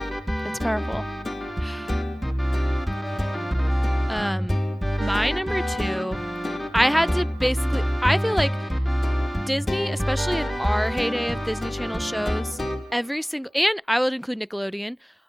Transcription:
Already playing: upright bass G1, nylon-string guitar B3 D4 G4
0.11 transistor combo organ G4 B4
0.27 upright bass D2, transistor combo organ G4 B4
0.60 upright bass D2, nylon-string guitar B3 D4 G4, transistor combo organ D4 G4
0.76 transistor combo organ D#4 G4
0.92 upright bass G1
1.25 nylon-string guitar B3 D4 G4, transistor combo organ D4 F4
1.41 transistor combo organ D4 F4
1.57 upright bass D2
1.88 upright bass D2, nylon-string guitar B3 D4 G4
2.22 upright bass C2, accordion D#3, transistor combo organ C4 D#4
2.39 accordion C4, transistor combo organ D4 F4
2.53 nylon-string guitar C4 D#4 G4
2.87 upright bass G2, accordion G3, transistor combo organ D#4 G4
3.02 accordion G3, transistor combo organ D#4 G4
3.18 upright bass G2, accordion G3, nylon-string guitar C4 D#4 G4, transistor combo organ D#4 G4
3.34 accordion F3, transistor combo organ D4 F4
3.51 upright bass C2, accordion D#3, transistor combo organ C4 D#4 F4
3.56 accordion G#3, transistor combo organ C4 D#4
3.60 accordion D#3
3.67 accordion C4, transistor combo organ D4 F4
3.83 nylon-string guitar C4 D#4 G4
4.16 upright bass G2
4.49 upright bass G2, nylon-string guitar C4 D#4 G4
4.81 upright bass G1, accordion G3, transistor combo organ D4 G4
4.98 accordion D4, transistor combo organ G4 A#4
5.14 nylon-string guitar B3 D4 G4
5.31 accordion B3, transistor combo organ G4 B4
5.46 upright bass D2, accordion B3, transistor combo organ G4 B4
5.79 upright bass D2, accordion G3, nylon-string guitar B3 D4 G4, transistor combo organ D4 G4
5.96 accordion G3, transistor combo organ D#4 G4
6.11 upright bass G1, accordion F3, transistor combo organ D4 F4
6.44 nylon-string guitar B3 D4 G4
6.60 accordion G3, transistor combo organ D#4 G4
6.75 upright bass D2, accordion G3, transistor combo organ D4 G4
6.92 accordion F3, transistor combo organ D4 F4
7.08 upright bass D2, nylon-string guitar B3 D4 G4
7.40 upright bass C2, accordion D#3, transistor combo organ C4 D#4
7.57 accordion C4, transistor combo organ D4 F4
7.73 nylon-string guitar C4 D#4 G4
8.04 upright bass G2, accordion G3, transistor combo organ D#4 G4
8.37 upright bass G2, accordion G3, nylon-string guitar C4 D#4 G4, transistor combo organ D#4 G4
8.70 upright bass C2, accordion D#3, transistor combo organ C4 D#4
8.86 accordion C4, transistor combo organ D4 F4
9.02 nylon-string guitar C4 D#4 G4
9.35 upright bass G2
9.67 upright bass G2, nylon-string guitar C4 D#4 G4 C5
10.00 upright bass G1, accordion G3, transistor combo organ D4 G4
10.17 accordion D4, transistor combo organ G4 A#4
10.32 nylon-string guitar B3 D4 G4
10.50 accordion B3, transistor combo organ G4 B4
10.64 upright bass D2, accordion B3, transistor combo organ G4 B4
10.97 upright bass D2, accordion G3, nylon-string guitar B3 D4 G4, transistor combo organ D4 G4
11.13 accordion G3, transistor combo organ D#4 G4
11.29 upright bass G1
11.61 accordion F3, nylon-string guitar B3 D4 G4, transistor combo organ D4 F4
11.78 accordion F3, transistor combo organ D4 F4
11.94 upright bass D2
12.26 upright bass D2, nylon-string guitar B3 D4 G4
12.58 upright bass C2, nylon-string guitar C4 D#4 G4, transistor combo organ D#4, accordion G4

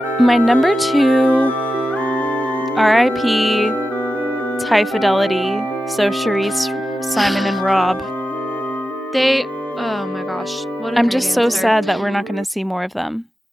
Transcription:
0.02 bassoon C3, french horn G4, clarinet A4, oboe G5, flute E6
0.27 french horn E4, clarinet G4
0.50 french horn G4, clarinet A4, oboe E5
0.74 french horn E4, clarinet G4
0.99 french horn G4, clarinet A4, oboe G5, flute D6
1.25 french horn E4, clarinet G4
1.49 french horn G4, clarinet A4, oboe E5
1.73 french horn E4, clarinet G4
1.96 french horn C4, clarinet F#4, oboe A5, flute C6
2.21 french horn D4, clarinet A4
2.45 french horn C4, clarinet F#4
2.69 french horn D4, clarinet A4
2.91 bassoon B2, french horn B3, clarinet G4, oboe G5, flute E6
3.18 french horn D4, clarinet B4
3.41 clarinet G4
3.45 french horn B3
3.67 french horn D4, clarinet B4
3.90 french horn B3, clarinet G4, oboe F#5, flute D6
4.15 french horn D4, clarinet B4
4.40 french horn B3, clarinet G4
4.64 french horn D4, clarinet B4
4.90 bassoon C3, french horn C4, clarinet G4, oboe E5, flute G5
5.16 french horn E4, clarinet C5
5.43 french horn C4, clarinet G4, oboe D5
5.71 french horn E4, clarinet C5
5.98 french horn C4, clarinet G4, oboe D#5, flute D#6
6.23 french horn D#4, clarinet C5
6.49 french horn C4, clarinet G4, oboe G5
6.74 french horn D#4, clarinet C5
6.98 french horn C4, clarinet G4, oboe G5, flute D6
7.24 french horn D#4, clarinet C5
7.50 french horn C4, clarinet G4
7.77 french horn D#4, clarinet C5
8.02 french horn C4, clarinet G4, oboe D#5, flute C6
8.32 french horn D#4, clarinet A4
8.60 french horn C4, clarinet G4
8.91 french horn D#4, clarinet A4
9.15 bassoon D3, french horn B3, clarinet G4, oboe D5, flute C6
9.45 french horn D4, clarinet B4
9.72 french horn B3, clarinet G4
10.01 french horn D4, clarinet B4
10.30 french horn B3, clarinet G4, flute B5
10.57 french horn D4, clarinet B4
10.85 french horn B3, clarinet G4
11.14 french horn D4, clarinet B4
11.41 french horn A3, clarinet F#4
11.68 french horn D4, clarinet A4
11.96 french horn A3, clarinet F#4
12.23 french horn D4, clarinet A4

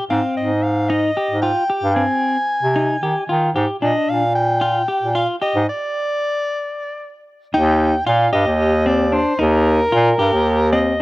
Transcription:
0.10 bass clarinet G#2, clean electric guitar C4, soprano saxophone F5
0.37 bass clarinet G#2, soprano saxophone D#5
0.63 soprano saxophone F5
0.89 clean electric guitar D#4, soprano saxophone D#5
1.17 clean electric guitar G4
1.30 bass clarinet G#2
1.42 clean electric guitar F4, soprano saxophone G5
1.70 clean electric guitar G4
1.83 bass clarinet G2
1.95 clean electric guitar C4, soprano saxophone G#5
2.63 bass clarinet C3
2.76 clean electric guitar D#4
3.02 bass clarinet D#3, clean electric guitar G4
3.29 bass clarinet D#3, clean electric guitar F4
3.55 bass clarinet G#2, clean electric guitar G4
3.82 bass clarinet A#2, clean electric guitar D4, soprano saxophone D#5
4.09 bass clarinet A#2, soprano saxophone F5
4.36 soprano saxophone G5
4.62 clean electric guitar F4
4.88 clean electric guitar G4
5.02 bass clarinet A#2
5.15 clean electric guitar F4, soprano saxophone F5
5.42 clean electric guitar G4, soprano saxophone D#5
5.55 bass clarinet G#2
5.69 soprano saxophone D5
7.54 bass clarinet D#2, clean electric guitar D#4, soprano saxophone G5
8.07 bass clarinet A#2, clean electric guitar F4, soprano saxophone F5
8.33 bass clarinet G2, clean electric guitar G4, soprano saxophone D#5
8.47 bass clarinet D#2
8.86 clean electric guitar C4, soprano saxophone D5
9.12 clean electric guitar D4, soprano saxophone C5
9.39 bass clarinet D#2, clean electric guitar D#4, soprano saxophone A#4
9.92 bass clarinet A#2, clean electric guitar F4
10.19 bass clarinet G2, clean electric guitar G4
10.33 bass clarinet D#2
10.72 clean electric guitar C4, soprano saxophone D#5

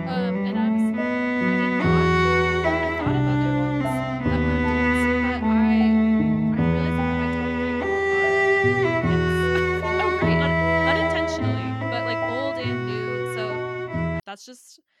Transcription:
Already playing: grand piano F#2 A5, cello E3
0.13 cello F#3, grand piano B4
0.35 cello G3
0.53 cello A3, grand piano A5
0.96 cello B3, grand piano D#5
1.41 grand piano F#3
1.81 grand piano E2, cello F#4
2.25 grand piano B4
2.64 cello E4, grand piano E5 G5
3.02 grand piano C2, cello D4
3.45 grand piano C5
3.81 cello C4, grand piano E5 A5
4.23 grand piano D#2, cello B3
4.64 grand piano A5
5.03 grand piano B4
5.41 cello A3, grand piano A5
5.81 grand piano F#5
6.19 grand piano D#3
6.58 grand piano E2, cello B3
6.98 grand piano G5
7.41 grand piano B4
7.82 cello G4, grand piano G5
8.24 grand piano E5
8.64 grand piano B2
8.85 cello E4
9.03 grand piano E2, cello F#4
9.43 grand piano B4
9.82 cello F#4, grand piano D#5 A5
10.21 grand piano E2, cello E4
10.61 grand piano B4
11.01 grand piano E5 G5
11.41 grand piano A2, cello C4
11.81 cello E4, grand piano C5
12.22 grand piano E5 G5
12.63 grand piano B2, cello F#4
13.07 grand piano B4
13.50 grand piano D#5 A5
13.93 grand piano E2, cello E4

